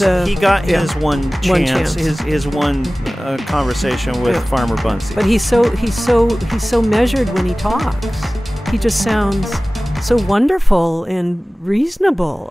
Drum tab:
CC |----------------|----------------|x---------------|----------------|
HH |xxoxxxoxxxoxxxox|xooxxxoxxxox----|xxoxxxoxxxoxxxox|xxoxxxoxxxoxxxox|
CP |x---x---x---x---|x---x---x-------|x---x---x---x---|x---x---x---x---|
SD |----------------|------------o--o|----------------|----------------|
BD |o---o---o---o---|o---o---o-------|o---o---o---o---|o---o---o---o---|

CC |----------------|----------------|
HH |xxoxxxoxxxoxxxox|xxoxxxoxxxoxxxox|
CP |x---x---x---x---|x---x---x---x---|
SD |----------------|----------------|
BD |o---o---o---o---|o---o---o---o---|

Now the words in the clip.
uh, he got yeah, his one chance. one chance. His his one uh, conversation with yeah, Farmer yeah. But he's so he's so he's so measured when he talks. He just sounds so wonderful and reasonable.